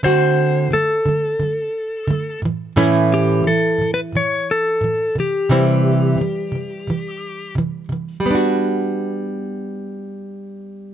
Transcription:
<<
  \new Staff \with { instrumentName = "Electric slide guitar" } { \time 4/4 \key g \major \tempo 4 = 88 c''4 a'2~ a'8 r8 | r8 g'8 \tuplet 3/2 { a'4 b'8 } cis''8 a'4 g'8~ | g'2. r4 | r1 | }
  \new Staff \with { instrumentName = "Nylon-string guitar" } { \clef bass \time 4/4 \key g \major <d a c' fis'>4 <d a>8 <d a>8 <d a>8 r8 <d a>8 <a, e>8 | <a, e a cis' e'>4 <a, e>8 <a, e>8 <a, e>8 r8 <a, e>8 <c e>8 | <c e g c' e'>4 <c e>8 <c e>8 <c e>8 r8 <c e>8 <c e>8 | <g b d' fis'>1 | }
>>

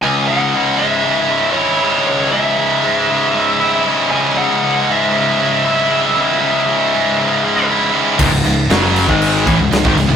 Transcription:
<<
  \new Staff \with { instrumentName = "Lead electric guitar" } { \time 4/4 \key cis \minor \tempo 4 = 118 gis''8 fis''4 e''4. cis''4 | cis''8 e''2. r8 | gis''8 fis''4 e''2~ e''8~ | e''2. r4 |
r1 | }
  \new Staff \with { instrumentName = "Distorted electric guitar" } { \clef bass \time 4/4 \key cis \minor cis,8 cis8 gis8 gis,8 cis8 gis8 e'8 gis8 | cis,8 cis8 gis8 gis,8 cis8 gis8 e'8 gis8 | cis,8 cis8 gis8 gis,8 cis8 gis8 e'8 gis8 | cis,8 cis8 gis8 gis,8 cis8 gis8 e'8 gis8 |
<cis, gis,>16 <cis, gis,>16 <cis, gis,>8 <fis, cis fis>8. <gis, dis gis>8. <a, e>16 <cis, gis,>16 <cis, gis,>16 <gis, dis>16 <cis, gis,>16 <cis, gis,>16 | }
  \new Staff \with { instrumentName = "Distorted electric guitar" } { \clef bass \time 4/4 \key cis \minor cis,8 gis,8 cis8 gis8 gis,8 cis8 e'8 cis8 | cis,8 gis,8 cis8 gis8 gis,8 cis8 e'8 cis8 | cis,8 gis,8 cis8 gis8 gis,8 cis8 e'8 cis8 | cis,8 gis,8 cis8 gis8 gis,8 cis8 e'8 cis8 |
<cis, gis,>16 <cis, gis,>16 <cis, gis,>8 <fis, cis fis>8. <gis, dis gis>8. <a, e>16 <cis, gis,>16 <cis, gis,>16 <gis, dis>16 <cis, gis,>16 <cis, gis,>16 | }
  \new Staff \with { instrumentName = "Overdriven electric guitar" } { \clef bass \time 4/4 \key cis \minor r1 | r1 | r1 | r1 |
<cis, gis,>16 <cis, gis,>16 <cis, gis,>8 <fis, cis fis>8. <gis, dis gis>8. <a, e>16 <cis, gis,>16 <cis, gis,>16 <gis, dis>16 <cis, gis,>16 <cis, gis,>16 | }
  \new Staff \with { instrumentName = "Picked electric bass" } { \clef bass \time 4/4 \key cis \minor r1 | r1 | r1 | r1 |
cis,,16 cis,,16 cis,,8 fis,,8. gis,,8. a,,16 cis,,16 cis,,16 gis,,16 cis,,16 cis,,16 | }
  \new DrumStaff \with { instrumentName = "Drums" } \drummode { \time 4/4 r4 r4 r4 r4 | r4 r4 r4 r4 | r4 r4 r4 r4 | r4 r4 r4 r4 |
<cymc bd>8 cymc8 <cymc sn>8 cymc16 bd16 cymc8 <cymc bd>8 <cymc sn>16 bd16 cymc8 | }
>>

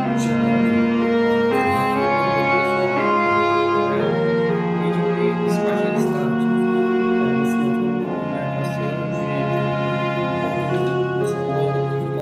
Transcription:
<<
  \new Staff \with { instrumentName = "Viola" } { \time 4/4 \key des \major \tempo 4 = 60 f'4 bes'8 aes'8 f'8 ges'8 aes'4 | bes'8 aes'4. ges'2 | f'4 f'4. ges'8 aes'4 | }
  \new Staff \with { instrumentName = "Cello" } { \time 4/4 \key des \major bes4. c'8 des'4 f'4 | f4. aes8 bes2 | aes2. r4 | }
  \new Staff \with { instrumentName = "Grand piano" } { \clef bass \time 4/4 \key des \major des,16 aes,16 aes16 f'16 aes16 aes,16 f'16 aes16 des,16 aes,16 aes16 f'16 aes16 aes,16 f'16 aes16 | ees,16 bes,16 f16 f'16 f16 bes,16 f'16 ges16 ees,16 bes,16 ges16 f'16 ges16 bes,16 f'16 ges16 | f,16 des16 f16 f'16 f16 des16 f'16 f16 f,16 des16 f16 f'16 f16 des16 f'16 f16 | }
>>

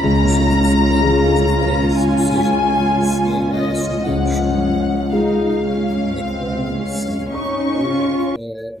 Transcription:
<<
  \new Staff \with { instrumentName = "Violin section" } { \time 4/4 \key des \mixolydian \tempo 4 = 57 bes''2 aes''4. ees''8 | ges''4 f''2 des'''4 | }
  \new Staff \with { instrumentName = "Grand piano" } { \time 4/4 \key des \mixolydian << { r1 | r2. des'''4 | } \\ { des,4 <aes f' aes'>2. | des,4 <aes f' aes'>2. | } >> }
  \new Staff \with { instrumentName = "French horn section" } { \time 4/4 \key des \mixolydian r1 | r2. des'4 | }
  \new Staff \with { instrumentName = "Viola section" } { \time 4/4 \key des \mixolydian <des' f'>1 | <f des'>4 ees'8 des'8 c'8 des'8 ees'8 f'8 | }
  \new Staff \with { instrumentName = "Cello section" } { \clef bass \time 4/4 \key des \mixolydian des,1 | des,2. des'4 | }
>>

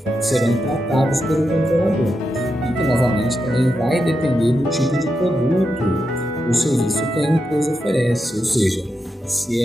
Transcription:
<<
  \new Staff \with { instrumentName = "Clarinet" } { \time 4/4 \key a \major \tempo 4 = 105 cis''8 e''16 d''8. cis''16 b'16 a'8 cis''4 r8 | dis''8 fis''16 e''8. dis''8 b'16 b'16 cis''16 dis''8. r8 | d''8 e''16 d''8. cis''16 b'16 a'8 b'4 r8 | e''8 gis''16 fis''8. e''16 d''16 cis''16 b'16 a'4 r8 | }
  \new Staff \with { instrumentName = "Nylon-string guitar" } { \time 4/4 \key a \major << { <gis cis' e'>8 r16 <gis e'>8. <gis cis' e'>16 r16 <gis cis' e'>16 r16 <gis cis' e'>8 r16 <gis cis' e'>8 <fis a dis'>16~ | <fis a dis'>8. <fis a dis'>8 <fis a dis'>8. <fis a dis'>8. <fis a dis'>8 <fis a dis'>8. | <b d' gis'>8. <b d' gis'>8. <b d' gis'>16 r16 <b d' gis'>8 <b d' gis'>8. <b d' gis'>8 <cis' e' gis'>16~ | <cis' e' gis'>8. <cis' e' gis'>8. <cis' e' gis'>16 r16 <cis' e' gis'>8 <cis' e' gis'>8 r16 <cis' e' gis'>8. | } \\ { a,4 e4 a,4 e4 | b,4 fis,4 b,4 fis,4 | e4 b,4 e4 b,4 | a4 e4 a4 e4 | } >> }
  \new Staff \with { instrumentName = "Nylon-string guitar" } { \clef bass \time 4/4 \key a \major a,4 a,4 e4 a,4 | b,4 b,4 fis4 dis4 | e4 e4 b,4 e4 | a,4 a,4 e4 a,4 | }
>>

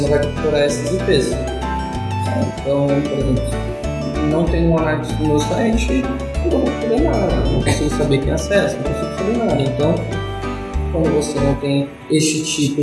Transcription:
<<
  \new Staff \with { instrumentName = "Steel-string acoustic guitar" } { \time 4/4 \key g \major \tempo 4 = 191 b'8 b'4. b'8 d''4. | e''8 g''8 a''8 g''8 g''8 a''8 g''8 e''8 | fis''4 r8 d''4 d''4. | e''8 d''8 d''8 fis''8 a''2 |
g''8 a''2 cis''4 cis''8 | e''8 d''8 fis''8 d''8 e''8 d''8 b'8 a'8 | g'2~ g'8 d''4. | e''8 d''8 e''8 fis''8 fis''8 d''8 e''8 fis''8 |
g''2. r4 | r1 | }
  \new Staff \with { instrumentName = "Mandolin" } { \time 4/4 \key g \major r4 <b e' b' g''>8 r4. <b e' b' g''>8 r8 | r4 <c' e' c'' g''>8 r4. <c' e' c'' g''>8 r8 | r4 <a fis' d'' fis''>8 r4. <a fis' d'' fis''>8 r8 | r4 <a fis' d'' fis''>8 r4. <a fis' d'' fis''>8 r8 |
r4 <a e' cis'' g''>8 r4. <a e' cis'' g''>8 r8 | r4 <a fis' d'' fis''>8 r4. <a fis' d'' fis''>8 r8 | r4 <b g' d'' g''>8 r4. <b g' d'' g''>8 r8 | r4 <a fis' d'' fis''>8 r4. <a fis' d'' fis''>8 r8 |
r4 <b g' d'' g''>8 r4. <b g' d'' g''>8 r8 | <b g' d'' g''>8 r2. r8 | }
  \new Staff \with { instrumentName = "Resonator guitar played with a steel bar" } { \time 4/4 \key g \major r1 | r1 | r1 | r1 |
r1 | r1 | r1 | a'1 |
g'1 | b'8 r2. r8 | }
  \new Staff \with { instrumentName = "Steel-string acoustic guitar" } { \time 4/4 \key g \major << { r4 <e g b e'>8 <b e'>8 r4 <e g b e'>4 | r4 <e g c' e'>4 r2 | r4 <d a d' fis'>4 r4 <d a d' fis'>8 <d' fis'>8 | r4 <d a d' fis'>8 <d' fis'>8 r2 |
r4 <e g cis' e'>8 <cis' e'>8 r2 | r4 <d a d' fis'>4 r2 | r4 <g b d' g'>8 <d' g'>8 r4 <g b d' g'>8 <d' g'>8 | r4 <d a d' fis'>8 <d' fis'>8 r2 |
r4 <g b d' g'>4 r4 <g b d' g'>8 <d' g'>8 | <g, d g b d' g'>8 r2. r8 | } \\ { e,2 b,2 | c2 b,4 c4 | d2 a,2 | d2 c4 b,4 |
a,2 b,4 cis4 | d2 b,4 a,4 | g,2 d2 | d2 b,4 a,4 |
g,2 d2 | r1 | } >> }
  \new Staff \with { instrumentName = "Upright bass" } { \clef bass \time 4/4 \key g \major e,,2 b,,2 | c,2 g,2 | d,2 a,,2 | d,4 d,4 c,4 b,,4 |
a,,2 b,,4 cis,4 | d,2 b,,4 a,,4 | g,,2 d,2 | d,2 b,,4 a,,4 |
g,,2 d,2 | g,,8 r2. r8 | }
>>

